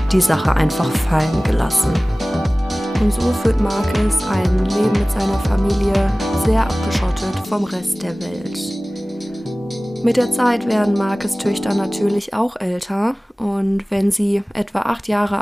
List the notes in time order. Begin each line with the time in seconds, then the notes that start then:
Already playing: E3 G3 B3 D4 E4 A4 B4 A5
0.08 E3, tambourine
0.19 G2 E3 B3 D4 A4, open hi-hat, tambourine
0.33 G2 B3 D4 A4, closed hi-hat, tambourine
0.44 C2 E3 G3 B3 D4 E4 G4 B4 E5, kick, closed hi-hat, tambourine
0.58 C3, closed hi-hat, tambourine
0.69 E3 B3 D4 G4, open hi-hat, tambourine
0.83 C3, closed hi-hat, tambourine
0.95 B3 D4 G4, kick, snare, closed hi-hat, tambourine
1.09 tambourine
1.19 C2 E3 B3 D4 G4, open hi-hat, tambourine
1.33 C2 B3 D4 G4, closed hi-hat, tambourine
1.44 C2 E3 A3 B3 C4 E4 G4 B4 G5, kick, closed hi-hat, tambourine
1.59 closed hi-hat, tambourine
1.69 E3 B3 C4 G4, open hi-hat, tambourine
1.83 C2, closed hi-hat, tambourine
1.95 E3 B3 C4 G4, kick, snare, closed hi-hat, tambourine
2.08 A2, tambourine
2.19 G3 B3 D4 E4 G4 B4 D5, snare, open hi-hat, tambourine
2.33 E2 D4 G4, closed hi-hat, tambourine
2.44 kick, closed hi-hat, tambourine
2.46 tambourine
2.59 closed hi-hat, tambourine
2.69 E2 B3 D4 G4, open hi-hat, tambourine
2.84 closed hi-hat, tambourine
2.95 B3 D4 G4, kick, snare, closed hi-hat, tambourine
3.09 tambourine
3.19 E2 B3 D4 G4, open hi-hat, tambourine
3.33 D4 G4, closed hi-hat, tambourine
3.44 G2 E3 G3 B3 D4 E4 A4 B4 A5, kick, closed hi-hat, tambourine
3.58 closed hi-hat, tambourine
3.69 E3 B3 D4 A4, open hi-hat, tambourine
3.84 E2, closed hi-hat, tambourine
3.95 E3 B3 D4 A4, kick, snare, closed hi-hat, tambourine
4.09 E3, tambourine
4.20 G2 E3 B3 D4 A4, open hi-hat, tambourine
4.33 G2 B3 D4 A4, closed hi-hat, tambourine
4.44 C2 E3 G3 B3 D4 E4 G4 B4 E5, kick, closed hi-hat, tambourine
4.58 C3, closed hi-hat, tambourine
4.69 E3 B3 D4 G4, open hi-hat, tambourine
4.83 C3, closed hi-hat, tambourine
4.94 E3 B3 D4 G4, kick, snare, closed hi-hat, tambourine
5.09 tambourine
5.19 C2 E3 B3 D4 G4, open hi-hat, tambourine
5.33 C2 B3 D4 G4, closed hi-hat, tambourine
5.44 C2 E3 A3 B3 C4 E4 G4 B4 G5, kick, closed hi-hat, tambourine
5.58 closed hi-hat, tambourine
5.69 E3 B3 C4 G4, kick, open hi-hat, tambourine
5.83 C2, closed hi-hat, tambourine
5.94 E3 B3 C4 G4, kick, snare, closed hi-hat, tambourine
6.08 A2, closed hi-hat, tambourine
6.19 E2 G3 B3 D4 E4 G4 B4 D5, snare, open hi-hat, tambourine
6.32 E2 D4 G4, open hi-hat, tambourine
6.45 kick, closed hi-hat, tambourine
6.58 closed hi-hat, tambourine
6.69 E2 B3 D4 G4, open hi-hat, tambourine
6.83 closed hi-hat, tambourine
6.94 E1 B3 D4 G4, kick, snare, closed hi-hat, tambourine
7.08 D2, closed hi-hat, tambourine
7.19 G2 B3 D4 G4, open hi-hat, tambourine
7.32 G2 D4 G4, closed hi-hat, tambourine
7.43 E3 G3 B3 D4 E4 A4 B4 G5, crash, tambourine
7.71 tambourine
7.84 tambourine
7.95 tambourine
8.09 tambourine
8.21 tambourine
8.34 tambourine
8.44 E3 G3 B3 D4 E4 G4 B4 E5, tambourine
8.71 tambourine
8.84 tambourine
8.96 tambourine
9.09 tambourine
9.20 tambourine
9.34 tambourine
9.44 C3 E3 A3 B3 C4 E4 G4 A4 B4 G5, tambourine
9.70 tambourine
9.84 tambourine
9.96 tambourine
10.09 tambourine
10.19 G3 B3 D4 E4 G4 B4 D5, tambourine
10.34 tambourine
10.45 tambourine
10.70 tambourine
10.84 tambourine
10.96 tambourine
11.09 tambourine
11.20 tambourine
11.34 tambourine
11.44 E3 G3 B3 D4 E4 A4 B4, tambourine
11.48 A4
11.70 tambourine
11.84 tambourine
11.96 tambourine
12.09 tambourine